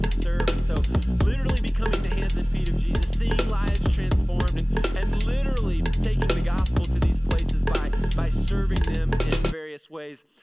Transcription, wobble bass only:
Already playing: E1
0.84 B1
1.21 E1
2.48 D1
2.66 E1
3.75 D1
3.93 F1
4.11 E1
5.39 D1
5.57 E1
6.66 B1
7.02 E1
8.29 D1
8.48 E1
9.21 D1

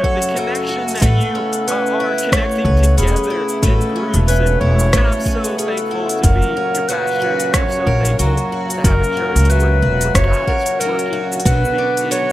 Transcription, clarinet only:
Already playing: C#5
0.38 A4
1.02 A4
1.68 B4
2.34 C#5
2.98 G#4
3.63 A4
4.27 B4
4.60 C#5
5.58 A4
6.23 A#4
6.89 B4
7.53 C#5
8.19 F#4
8.84 A#4
9.49 B4
10.15 C#5
10.80 A#4
11.45 B4
12.11 C#5

